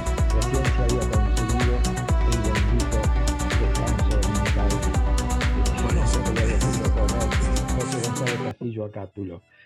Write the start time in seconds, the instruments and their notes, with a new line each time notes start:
Already playing: ambient pad D3 A3 B3 F#4, violin section E4, analog synth lead E4
0.06 analog synth bass B1, synth arpeggio sound F#3, shaker
0.18 synth arpeggio sound F#4, kick, shaker
0.30 analog synth bass B1, synth arpeggio sound F#4, closed hi-hat
0.42 analog synth bass B1, violin section F#4, analog synth lead F#4, closed hi-hat, shaker
0.54 analog synth bass B1, synth arpeggio sound D4, shaker
0.66 synth arpeggio sound D4, kick, clap, shaker
0.77 analog synth bass B1, synth arpeggio sound F#4
0.89 analog synth bass B1, synth arpeggio sound D4, closed hi-hat, shaker
1.01 analog synth bass B1, synth arpeggio sound F#4, shaker
1.13 analog synth lead F#4, violin section F#4, synth arpeggio sound F#4, kick, shaker
1.25 analog synth bass B1, synth arpeggio sound D4
1.37 analog synth bass B1, synth arpeggio sound B3, closed hi-hat, shaker
1.49 analog synth bass B1, synth arpeggio sound B3, shaker
1.61 synth arpeggio sound D4, kick, clap, shaker
1.73 analog synth bass B1
1.85 analog synth bass B1, synth arpeggio sound F#3, closed hi-hat, shaker
1.97 analog synth bass B1, synth arpeggio sound F#4, shaker
2.08 ambient pad C3 E3 G3 G4, synth arpeggio sound B3, analog synth lead E4, violin section E4, kick, shaker
2.20 analog synth bass B1, synth arpeggio sound F#4
2.32 analog synth bass B1, synth arpeggio sound B4, closed hi-hat, shaker
2.44 analog synth bass B1, synth arpeggio sound F#3, shaker
2.56 synth arpeggio sound F#4, kick, clap, shaker
2.68 analog synth bass B1, synth arpeggio sound G4
2.80 analog synth bass B1, analog synth lead D4, violin section D4, synth arpeggio sound D4, closed hi-hat, shaker
2.92 analog synth bass B1, shaker
3.04 synth arpeggio sound G4, kick, shaker
3.16 analog synth bass B1, synth arpeggio sound F#4
3.28 analog synth bass B1, synth arpeggio sound D4, closed hi-hat, shaker
3.40 analog synth bass B1, synth arpeggio sound F#3, shaker
3.51 synth arpeggio sound F#4, kick, clap, shaker
3.63 analog synth bass B1, synth arpeggio sound G4
3.75 analog synth bass B1, synth arpeggio sound D4, closed hi-hat, shaker
3.87 analog synth bass B1, synth arpeggio sound F#3, shaker
3.99 synth arpeggio sound G4, kick, shaker
4.11 analog synth bass B1, synth arpeggio sound F#4, closed hi-hat
4.23 analog synth bass B1, analog synth lead D4, violin section D4, closed hi-hat, shaker
4.35 analog synth bass B1, synth arpeggio sound D4, shaker
4.47 synth arpeggio sound D4, kick, clap, shaker
4.59 analog synth bass B1, synth arpeggio sound G4
4.70 analog synth bass B1, synth arpeggio sound D4, closed hi-hat, shaker
4.83 analog synth bass B1, synth arpeggio sound F#4, shaker
4.94 analog synth lead B3, violin section B3, synth arpeggio sound G4, kick, shaker
5.06 analog synth bass B1, synth arpeggio sound D4
5.18 analog synth bass B1, synth arpeggio sound B3, closed hi-hat, shaker
5.30 analog synth bass B1, synth arpeggio sound B3, shaker
5.42 synth arpeggio sound D4, kick, clap, shaker
5.54 analog synth bass B1
5.66 analog synth bass B1, synth arpeggio sound F#3, closed hi-hat, shaker
5.78 analog synth bass B1, synth arpeggio sound F#4, shaker
5.90 synth arpeggio sound B3, analog synth lead D4, violin section D4, ambient pad A4, kick, shaker
6.02 analog synth bass B1, synth arpeggio sound F#4
6.13 analog synth bass B1, synth arpeggio sound B4, closed hi-hat, shaker
6.25 analog synth bass B1, synth arpeggio sound F#3, shaker
6.37 synth arpeggio sound F#4, kick, clap, shaker
6.49 analog synth bass B1, synth arpeggio sound G4
6.61 analog synth bass B1, analog synth lead C4, violin section C4, synth arpeggio sound D4, closed hi-hat, shaker
6.73 analog synth bass B1, shaker
6.85 synth arpeggio sound G4, kick, shaker
6.97 analog synth bass B1, synth arpeggio sound F#4
7.09 analog synth bass B1, synth arpeggio sound D4, closed hi-hat, shaker
7.21 analog synth bass B1, synth arpeggio sound F#3, shaker
7.33 synth arpeggio sound F#4, kick, clap, shaker
7.45 analog synth bass B1, synth arpeggio sound G4
7.56 analog synth bass B1, synth arpeggio sound D4, closed hi-hat, shaker
7.68 analog synth bass B1, synth arpeggio sound F#3, shaker
7.80 synth arpeggio sound G4, shaker
7.92 synth arpeggio sound F#4, closed hi-hat
8.04 analog synth lead B3, violin section B3, closed hi-hat, shaker
8.16 synth arpeggio sound D4, shaker
8.28 synth arpeggio sound D4, clap, shaker
8.40 synth arpeggio sound G4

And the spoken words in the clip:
Recién se había conseguido el bendito descanso dominical. Este nombre que le había querido poner José González Castillo a Cátulo.